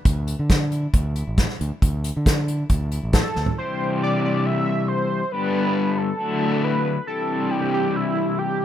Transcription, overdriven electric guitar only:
0.00 0.50 D4 medium
0.05 1.16 D3 medium
0.27 1.37 A3 medium
0.50 0.93 D4 medium
0.73 1.15 E4 medium
0.94 2.04 D4 medium
1.16 2.26 E4 medium
1.38 2.02 A3 medium
1.59 1.81 D3 medium
1.82 2.92 D3 medium
2.04 3.12 A3 medium
2.26 2.69 D4 medium
2.47 2.90 E4 medium
2.71 3.58 D4 medium
2.91 3.57 E4 medium
3.14 3.58 A3 medium
3.35 3.57 D3 medium
3.57 5.32 C3 medium
3.57 5.32 E3 medium
3.57 5.31 G3 medium
3.57 5.33 E4 medium
3.57 5.33 G4 medium
5.32 6.19 G2 medium
5.32 6.16 D3 medium
5.32 6.18 G3 medium
5.32 6.19 B3 medium
5.32 6.20 D4 medium
5.32 6.20 G4 medium
6.17 7.06 D3 medium
6.17 7.06 F#3 medium
6.17 7.07 A3 medium
6.17 7.08 D4 medium
6.17 7.07 F#4 medium
7.06 8.64 C3 medium
7.06 8.64 E3 medium
7.06 8.64 G3 medium
7.06 8.64 E4 medium
7.06 8.64 G4 medium

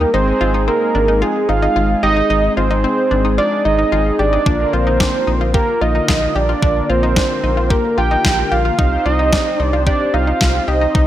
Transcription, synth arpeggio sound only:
0.00 0.08 D#4 medium
0.14 0.30 D#4 medium
0.41 0.49 F4 medium
0.54 0.62 D#4 medium
0.68 0.84 C4 medium
0.95 1.03 D4 medium
1.08 1.16 D#4 medium
1.22 1.38 F4 medium
1.49 1.57 D#4 medium
1.62 1.70 D#4 medium
1.76 1.92 F4 medium
2.03 2.11 G4 medium
2.17 2.25 D#4 medium
2.30 2.46 D#4 medium
2.57 2.65 F4 medium
2.71 2.79 D#4 medium
2.84 3.00 C4 medium
3.11 3.19 D4 medium
3.25 3.33 D#4 medium
3.38 3.54 F4 medium
3.65 3.73 D#4 medium
3.79 3.87 D#4 medium
3.92 4.08 F4 medium
4.19 4.27 G4 medium
4.33 4.41 D#4 medium
4.46 4.62 D4 medium
4.73 4.81 F4 medium
4.87 4.95 D#4 medium
5.00 5.16 D4 medium
5.27 5.35 D#4 medium
5.41 5.49 F4 medium
5.54 5.71 G4 medium
5.81 5.89 F4 medium
5.95 6.03 D#4 medium
6.08 6.25 F4 medium
6.36 6.44 G4 medium
6.49 6.57 F4 medium
6.62 6.79 D4 medium
6.90 6.98 F4 medium
7.03 7.11 D#4 medium
7.17 7.33 D4 medium
7.44 7.52 D#4 medium
7.57 7.65 F4 medium
7.71 7.87 G4 medium
7.98 8.06 F4 medium
8.11 8.19 D#4 medium
8.25 8.41 F4 medium
8.52 8.60 G4 medium
8.65 8.73 F4 medium
8.79 8.95 D#4 medium
9.06 9.14 F4 medium
9.19 9.27 D#4 medium
9.33 9.49 D4 medium
9.60 9.68 D#4 medium
9.73 9.81 F4 medium
9.87 10.03 G4 medium
10.14 10.22 D#4 medium
10.27 10.35 D#4 medium
10.41 10.57 F4 medium
10.68 10.76 G4 medium
10.81 10.89 D#4 medium
10.95 11.07 D#4 medium

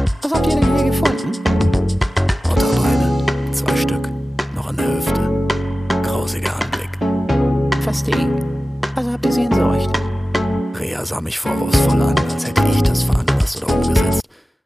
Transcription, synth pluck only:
0.34 0.51 E3 medium
0.34 0.51 B3 medium
0.34 0.51 C#4 medium
0.34 0.51 G#4 medium
0.62 1.40 F#3 loud
0.62 1.40 A3 medium
0.62 1.40 C#4 medium
0.62 1.40 A4 loud
1.45 1.71 F#3 medium
1.45 1.71 A3 medium
1.45 1.72 C#4 medium
1.45 1.72 A4 medium
2.56 2.73 F#3 medium
2.56 2.73 A3 medium
2.56 2.73 C#4 medium
2.56 2.73 A4 medium
2.84 3.62 E3 medium
2.84 3.62 B3 medium
2.84 3.62 C#4 medium
2.84 3.62 G#4 loud
3.67 3.94 E3 medium
3.67 3.94 B3 medium
3.67 3.94 C#4 medium
3.67 3.94 G#4 medium
4.78 4.95 E3 medium
4.78 4.95 B3 medium
4.78 4.95 C#4 medium
4.78 4.95 G#4 medium
5.06 5.84 F#3 medium
5.06 5.84 A3 medium
5.06 5.84 C#4 medium
5.06 5.84 A4 loud
5.90 6.16 F#3 medium
5.90 6.16 A3 medium
5.90 6.16 C#4 medium
5.90 6.16 A4 medium
7.01 7.18 F#3 medium
7.01 7.18 A3 medium
7.01 7.18 C#4 medium
7.01 7.18 A4 medium
7.29 8.06 E3 medium
7.29 8.06 B3 medium
7.29 8.07 C#4 medium
7.29 8.07 G#4 loud
8.12 8.38 E3 medium
8.12 8.38 B3 medium
8.12 8.38 C#4 medium
8.12 8.38 G#4 medium
9.23 9.40 E3 medium
9.23 9.40 B3 medium
9.23 9.40 C#4 medium
9.23 9.40 G#4 medium
9.51 10.28 F#3 medium
9.51 10.29 A3 medium
9.51 10.29 C#4 medium
9.51 10.29 A4 loud
10.34 10.60 F#3 medium
10.34 10.60 A3 medium
10.34 10.60 C#4 medium
10.34 10.61 A4 medium
11.46 11.62 F#3 medium
11.46 11.62 A3 medium
11.46 11.62 C#4 medium
11.46 11.62 A4 medium
11.73 12.51 E3 loud
11.73 12.51 B3 medium
11.73 12.51 C#4 medium
11.73 12.51 G#4 loud
12.57 12.83 E3 medium
12.57 12.83 B3 medium
12.57 12.83 C#4 medium
12.57 12.83 G#4 medium
13.68 13.84 E3 medium
13.68 13.84 B3 medium
13.68 13.85 C#4 medium
13.68 13.85 G#4 medium
13.96 14.20 F#3 medium
13.96 14.20 A3 medium
13.96 14.20 C#4 medium
13.96 14.20 A4 loud

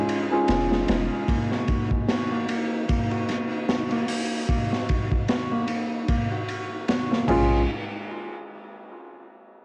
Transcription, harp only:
0.00 0.70 G#3 medium
0.00 0.48 F4 medium
0.48 1.57 F4 medium
0.71 0.87 G#3 loud
0.88 1.33 G#3 medium
1.28 2.31 A#3 medium
1.51 2.08 F#4 medium
2.09 3.11 F#4 medium
2.31 2.48 A#3 loud
2.49 2.88 A#3 medium
2.88 3.91 A#3 medium
3.11 3.68 F#4 medium
3.68 4.71 F#4 medium
3.91 4.08 A#3 loud
4.09 4.48 A#3 medium
4.49 4.62 A#3 medium
4.72 5.27 F#4 medium
5.29 5.49 F#4 medium
5.51 5.67 A#3 loud
5.69 6.07 A#3 medium
6.09 6.22 A#3 medium
6.31 6.87 F#4 medium
6.88 7.09 F#4 medium
7.11 7.27 A#3 medium
7.28 7.66 G#3 medium

